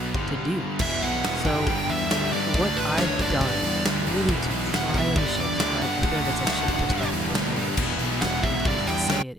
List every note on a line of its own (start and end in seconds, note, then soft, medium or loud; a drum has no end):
0.00 0.12 B1 medium
0.00 0.15 B2 medium
0.00 0.15 F#3 medium
0.00 0.15 B3 medium
0.14 0.35 G1 medium
0.14 0.80 G2 medium
0.14 0.80 D3 medium
0.14 0.80 G3 medium
0.14 kick medium
0.79 1.00 E1 medium
0.79 1.23 E2 loud
0.79 1.23 B2 loud
0.79 1.24 E3 loud
0.79 1.67 G#3 loud
0.79 1.67 B3 loud
0.79 1.04 E5 loud
0.79 kick loud
0.79 crash loud
0.83 1.68 E4 loud
1.01 1.22 B1 medium
1.01 1.46 F#5 loud
1.01 open hi-hat medium
1.23 1.44 E1 medium
1.23 1.44 E2 medium
1.23 1.45 B2 medium
1.23 1.45 E3 loud
1.23 snare loud
1.23 open hi-hat medium
1.44 1.65 F#1 medium
1.44 1.66 E2 medium
1.44 1.67 B2 medium
1.44 1.67 E3 medium
1.44 1.91 G5 loud
1.44 kick medium
1.44 open hi-hat medium
1.67 1.87 G1 loud
1.67 2.10 G2 loud
1.67 2.11 D3 loud
1.67 2.11 G3 loud
1.67 2.54 B3 loud
1.67 2.55 D4 medium
1.67 kick loud
1.67 open hi-hat medium
1.89 2.09 E2 medium
1.89 2.32 E5 loud
1.89 open hi-hat medium
2.10 2.31 D2 medium
2.10 2.31 G2 loud
2.10 2.31 D3 medium
2.10 2.32 G3 loud
2.10 snare loud
2.10 open hi-hat medium
2.33 2.54 G2 medium
2.33 2.53 G2 medium
2.33 2.53 D3 medium
2.33 2.54 G3 loud
2.33 2.78 D5 loud
2.33 open hi-hat medium
2.54 2.74 D2 loud
2.54 2.96 D3 loud
2.54 3.41 F#3 medium
2.54 2.97 A3 medium
2.54 2.98 D4 loud
2.54 kick loud
2.54 open hi-hat medium
2.76 2.96 A1 loud
2.76 2.97 B4 medium
2.76 open hi-hat medium
2.97 3.18 D2 medium
2.97 3.18 D3 medium
2.97 3.19 A3 loud
2.97 3.19 D4 loud
2.97 3.18 C#5 medium
2.97 snare loud
2.97 open hi-hat medium
3.19 3.40 F#1 medium
3.19 3.40 D3 medium
3.19 3.41 A3 medium
3.19 3.41 D4 medium
3.19 3.83 D5 medium
3.19 kick medium
3.19 open hi-hat medium
3.30 kick medium
3.41 3.61 G1 loud
3.41 3.82 G2 loud
3.41 3.82 D3 loud
3.41 3.83 G3 loud
3.41 4.29 B3 medium
3.41 4.29 D4 loud
3.41 kick loud
3.41 open hi-hat loud
3.53 snare soft
3.62 3.83 E2 medium
3.62 open hi-hat medium
3.83 4.05 D2 medium
3.83 4.05 G2 medium
3.83 4.05 D3 medium
3.83 4.06 G3 medium
3.83 snare loud
3.83 open hi-hat medium
4.06 4.27 F#1 medium
4.06 4.28 G2 loud
4.06 4.28 D3 loud
4.06 4.28 G3 medium
4.06 open hi-hat medium
4.29 4.49 E1 medium
4.29 4.71 E2 loud
4.29 4.71 B2 loud
4.29 4.72 E3 loud
4.29 5.15 G#3 loud
4.29 5.16 B3 loud
4.29 5.17 E4 loud
4.29 kick loud
4.29 open hi-hat medium
4.50 4.70 B1 loud
4.50 open hi-hat medium
4.72 4.92 E1 medium
4.72 4.93 E2 medium
4.72 4.93 B2 loud
4.72 4.94 E3 loud
4.72 snare loud
4.72 open hi-hat medium
4.76 4.97 F#5 loud
4.94 5.14 B1 medium
4.94 5.15 E2 medium
4.94 5.15 B2 medium
4.94 5.16 E3 medium
4.94 kick medium
4.94 open hi-hat medium
4.99 5.17 E5 medium
5.16 5.36 G1 loud
5.16 5.58 G2 loud
5.16 5.58 D3 loud
5.16 5.59 G3 loud
5.16 6.03 B3 medium
5.16 6.03 D4 loud
5.16 5.39 D5 medium
5.16 kick loud
5.16 open hi-hat medium
5.37 5.58 E2 medium
5.37 5.80 D5 medium
5.37 open hi-hat medium
5.59 5.79 D2 medium
5.59 5.80 G2 medium
5.59 5.80 D3 medium
5.59 5.81 G3 loud
5.59 snare loud
5.59 open hi-hat medium
5.81 6.02 G2 loud
5.81 6.01 G2 medium
5.81 6.01 D3 medium
5.81 6.03 G3 loud
5.81 7.09 F#5 loud
5.81 open hi-hat medium
6.03 6.23 D2 medium
6.03 6.45 D3 loud
6.03 6.90 F#3 medium
6.03 6.46 A3 loud
6.03 6.46 D4 loud
6.03 kick loud
6.03 open hi-hat medium
6.25 6.45 A1 loud
6.25 open hi-hat medium
6.46 6.66 D2 medium
6.46 6.67 D3 loud
6.46 6.68 A3 loud
6.46 6.68 D4 loud
6.46 snare loud
6.68 6.90 F#1 medium
6.68 6.90 D3 medium
6.68 6.90 A3 medium
6.68 6.90 D4 medium
6.68 kick medium
6.68 open hi-hat medium
6.79 kick medium
6.90 7.10 G1 loud
6.90 7.34 G2 loud
6.90 7.34 D3 loud
6.90 7.35 G3 loud
6.90 7.78 B3 loud
6.90 7.78 D4 loud
6.90 kick loud
6.90 open hi-hat medium
7.02 snare soft
7.12 7.32 E2 medium
7.12 open hi-hat medium
7.34 7.54 D2 medium
7.34 7.55 G2 medium
7.34 7.56 D3 medium
7.34 7.57 G3 medium
7.34 snare loud
7.34 open hi-hat medium
7.56 7.76 G2 medium
7.56 7.77 G2 medium
7.56 7.78 D3 medium
7.56 7.78 G3 medium
7.56 open hi-hat medium
7.77 7.97 E1 loud
7.77 8.21 E2 medium
7.77 8.22 B2 loud
7.77 8.22 E3 loud
7.77 8.64 G#3 loud
7.77 8.65 B3 loud
7.77 8.65 E4 loud
7.77 kick loud
7.77 crash loud
7.99 8.20 B1 medium
7.99 open hi-hat medium
8.21 8.42 E1 medium
8.21 8.43 E2 medium
8.21 8.43 B2 loud
8.21 8.44 E3 loud
8.21 8.44 F#5 loud
8.21 snare loud
8.21 open hi-hat medium
8.43 8.63 B1 medium
8.43 8.65 E2 medium
8.43 8.65 B2 medium
8.43 8.65 E3 medium
8.43 8.66 E5 medium
8.43 kick medium
8.43 open hi-hat medium
8.65 8.85 G1 medium
8.65 9.07 G2 loud
8.65 9.07 D3 loud
8.65 9.08 G3 loud
8.65 9.23 B3 medium
8.65 9.23 D4 medium
8.65 8.89 D5 medium
8.65 kick loud
8.65 open hi-hat medium
8.77 snare soft
8.87 9.07 E2 medium
8.87 9.23 G5 loud
8.87 open hi-hat medium
9.08 9.23 D2 medium
9.08 9.23 G2 medium
9.08 9.23 D3 medium
9.08 9.23 G3 medium
9.08 snare loud
9.08 open hi-hat medium